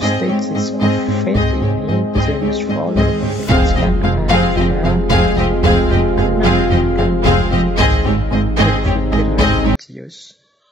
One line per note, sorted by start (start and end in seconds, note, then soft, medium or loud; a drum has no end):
0.00 0.10 G#2 medium
0.00 0.18 G#2 medium
0.00 3.19 G#3 soft
0.00 3.45 G#3 medium
0.00 0.18 G#3 medium
0.00 3.19 C4 soft
0.00 3.46 C4 medium
0.00 0.27 C4 soft
0.00 3.46 G#4 medium
0.00 0.27 G#4 medium
0.00 3.49 D#5 medium
0.00 0.26 D#5 medium
0.28 0.37 G#2 soft
0.28 0.44 G#3 medium
0.28 0.36 C4 soft
0.28 0.44 D#4 medium
0.28 0.36 G4 soft
0.28 0.36 C#5 soft
0.55 0.63 G#2 soft
0.55 0.71 G#3 soft
0.55 0.63 C4 soft
0.55 0.71 D#4 soft
0.55 0.63 G#4 soft
0.55 0.63 D#5 soft
0.81 0.98 G#2 medium
0.81 0.90 G#2 soft
0.81 0.98 G#3 medium
0.81 1.07 C4 soft
0.81 1.06 G#4 soft
0.81 1.06 D#5 soft
1.07 1.24 G#2 medium
1.07 1.17 G#2 soft
1.07 1.24 C4 soft
1.07 1.17 C4 soft
1.07 1.17 G4 soft
1.07 1.15 C#5 soft
1.34 1.51 G#2 medium
1.34 1.44 G#2 soft
1.34 1.51 G#3 medium
1.34 1.60 C4 soft
1.34 1.60 G#4 soft
1.34 1.60 D#5 soft
1.34 taiko medium
1.34 reverse cymbal soft
1.61 1.78 G#2 soft
1.61 1.71 G#2 soft
1.61 1.71 C4 soft
1.61 1.71 G4 soft
1.61 1.78 G#4 medium
1.61 1.69 C#5 soft
1.88 2.05 G#2 soft
1.88 1.98 G#2 soft
1.88 1.98 C4 soft
1.88 2.05 G#4 soft
1.88 1.98 G#4 soft
1.88 1.97 D#5 soft
2.15 2.31 G#2 medium
2.15 2.24 G#2 soft
2.15 2.31 G#3 medium
2.15 2.41 C4 soft
2.15 2.40 G#4 soft
2.15 2.41 D#5 soft
2.15 taiko medium
2.42 2.51 G#2 soft
2.42 2.58 G#3 medium
2.42 2.51 C4 soft
2.42 2.58 D#4 soft
2.42 2.51 G4 soft
2.42 2.50 C#5 soft
2.69 2.78 G#2 soft
2.69 2.85 G#3 soft
2.69 2.78 C4 soft
2.69 2.85 D#4 soft
2.69 2.78 G#4 soft
2.69 2.77 D#5 soft
2.96 3.12 G#2 medium
2.96 3.04 G#2 soft
2.96 3.12 G#3 medium
2.96 3.21 C4 soft
2.96 3.22 G#4 soft
2.96 3.21 D#5 soft
2.96 taiko medium
3.23 3.39 G#2 medium
3.23 3.31 G#2 soft
3.23 3.39 C4 soft
3.23 3.32 C4 soft
3.23 3.31 G4 soft
3.23 3.31 C#5 soft
3.49 7.80 F1 medium
3.49 3.58 F1 medium
3.49 3.65 F2 loud
3.49 3.58 F2 medium
3.49 7.75 C3 medium
3.49 3.66 F3 loud
3.49 7.74 G#3 medium
3.49 7.75 G#3 medium
3.49 7.74 C4 medium
3.49 3.75 C4 medium
3.49 7.75 C4 medium
3.49 7.74 F4 medium
3.49 3.75 G#4 medium
3.49 7.75 G#4 medium
3.49 3.74 F5 medium
3.49 7.75 F5 medium
3.49 taiko medium
3.49 impact medium
3.76 3.85 F1 medium
3.76 3.84 F2 medium
3.76 3.93 F2 medium
3.76 3.92 G#3 medium
3.76 3.85 C4 medium
3.76 3.86 G4 medium
3.76 3.84 D#5 medium
4.03 4.12 F1 medium
4.03 4.19 F2 medium
4.03 4.12 F2 medium
4.03 4.19 G#3 medium
4.03 4.11 C4 medium
4.03 4.12 G#4 medium
4.03 4.11 F5 medium
4.29 4.39 F1 medium
4.29 4.46 F2 loud
4.29 4.38 F2 medium
4.29 4.46 F3 loud
4.29 4.55 C4 medium
4.29 4.56 G#4 medium
4.29 4.54 F5 medium
4.56 4.65 F1 medium
4.56 4.73 F2 medium
4.56 4.65 F2 medium
4.56 4.65 C4 medium
4.56 4.73 F4 medium
4.56 4.66 G4 medium
4.56 4.64 D#5 medium
4.56 taiko low medium
4.83 4.92 F1 medium
4.83 4.92 F2 medium
4.83 5.00 F3 medium
4.83 5.00 C4 medium
4.83 4.92 C4 medium
4.83 4.93 G#4 medium
4.83 4.92 F5 medium
5.10 5.18 F1 medium
5.10 5.26 F2 medium
5.10 5.19 F2 medium
5.10 5.26 F3 loud
5.10 5.36 C4 medium
5.10 5.36 G#4 medium
5.10 5.35 F5 medium
5.10 taiko medium
5.37 5.46 F1 medium
5.37 5.45 F2 medium
5.37 5.53 F3 medium
5.37 5.53 C4 medium
5.37 5.46 C4 medium
5.37 5.47 G4 medium
5.37 5.45 D#5 medium
5.64 5.72 F1 medium
5.64 5.80 F2 loud
5.64 5.72 F2 medium
5.64 5.80 F3 medium
5.64 5.89 C4 medium
5.64 5.89 G#4 medium
5.64 5.89 F5 medium
5.64 taiko medium
5.90 5.99 F1 medium
5.90 5.99 F2 medium
5.90 6.07 F2 medium
5.90 6.07 G#3 medium
5.90 5.99 C4 medium
5.90 5.98 G4 medium
5.90 5.99 D#5 medium
6.17 6.26 F1 medium
6.17 6.34 F2 medium
6.17 6.26 F2 medium
6.17 6.34 G#3 medium
6.17 6.26 C4 medium
6.17 6.26 G#4 medium
6.17 6.25 F5 medium
6.44 6.53 F1 medium
6.44 6.53 F2 medium
6.44 6.61 F2 loud
6.44 6.61 F3 medium
6.44 6.70 C4 medium
6.44 6.69 G#4 medium
6.44 6.69 F5 medium
6.70 6.79 F1 medium
6.70 6.88 F2 medium
6.70 6.80 F2 medium
6.70 6.79 C4 medium
6.70 6.87 F4 medium
6.70 6.79 G4 medium
6.70 6.78 D#5 medium
6.70 taiko low medium
6.97 7.07 F1 medium
6.97 7.07 F2 medium
6.97 7.15 F3 medium
6.97 7.14 C4 medium
6.97 7.06 C4 medium
6.97 7.05 G#4 medium
6.97 7.05 F5 medium
7.24 7.34 F1 medium
7.24 7.33 F2 medium
7.24 7.41 F2 loud
7.24 7.41 F3 loud
7.24 7.50 C4 medium
7.24 7.49 G#4 medium
7.24 7.49 F5 medium
7.24 taiko medium
7.51 7.60 F1 medium
7.51 7.60 F2 medium
7.51 7.68 F3 medium
7.51 7.68 C4 medium
7.51 7.60 C4 medium
7.51 7.59 G4 medium
7.51 7.60 D#5 medium
7.77 9.76 G#1 medium
7.77 7.87 G#1 medium
7.77 7.95 G#2 loud
7.77 7.88 G#2 medium
7.77 9.76 C3 medium
7.77 7.94 G#3 medium
7.77 9.76 G#3 medium
7.77 8.03 C4 medium
7.77 9.76 C4 medium
7.77 9.76 D#4 medium
7.77 8.03 G#4 medium
7.77 9.76 G#4 medium
7.77 8.03 D#5 medium
7.77 9.76 D#5 medium
7.77 taiko medium
8.05 8.14 G#1 medium
8.05 8.22 G#2 medium
8.05 8.14 G#2 medium
8.05 8.21 C4 medium
8.05 8.14 C4 medium
8.05 8.14 G4 medium
8.05 8.13 C#5 medium
8.31 8.40 G#1 medium
8.31 8.48 G#2 medium
8.31 8.41 G#2 medium
8.31 8.48 C4 medium
8.31 8.40 C4 medium
8.31 8.39 G#4 soft
8.31 8.40 D#5 medium
8.58 8.67 G#1 medium
8.58 8.75 G#2 loud
8.58 8.68 G#2 medium
8.58 8.74 G#3 medium
8.58 8.84 C4 medium
8.58 8.83 G#4 medium
8.58 8.83 D#5 medium
8.84 8.94 G#1 medium
8.84 9.02 G#2 medium
8.84 8.94 G#2 medium
8.84 8.93 C4 medium
8.84 8.94 G4 medium
8.84 9.02 G#4 medium
8.84 8.92 C#5 medium
8.84 taiko low medium
9.12 9.21 G#1 medium
9.12 9.21 G#2 medium
9.12 9.29 G#3 medium
9.12 9.20 C4 medium
9.12 9.28 D#4 medium
9.12 9.21 G#4 medium
9.12 9.20 D#5 medium
9.39 9.48 G#1 medium
9.39 9.55 G#2 medium
9.39 9.48 G#2 medium
9.39 9.55 G#3 loud
9.39 9.64 C4 medium
9.39 9.64 G#4 medium
9.39 9.64 D#5 medium
9.39 taiko medium
9.64 9.75 G#1 medium
9.64 9.74 G#2 medium
9.64 9.76 G#3 medium
9.64 9.74 C4 medium
9.64 9.76 D#4 medium
9.64 9.74 G4 medium
9.64 9.72 C#5 medium